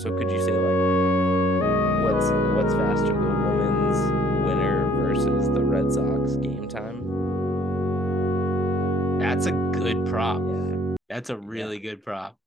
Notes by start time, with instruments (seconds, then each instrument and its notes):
0.04 tuba F#2, trombone F#3, euphonium C#4, french horn section A#4, flugelhorn C#5
1.61 tuba B1, trombone D#3, euphonium G#3, french horn section G#4, flugelhorn D#5
2.13 flugelhorn B4
2.63 flugelhorn A#4
3.14 tuba C2, french horn section F#4, flugelhorn G#4
4.91 tuba C#2, trombone C#3, euphonium B3, french horn section F4
7.00 tuba F#2, trombone C#3, euphonium A#3, french horn section F#4, flugelhorn F#4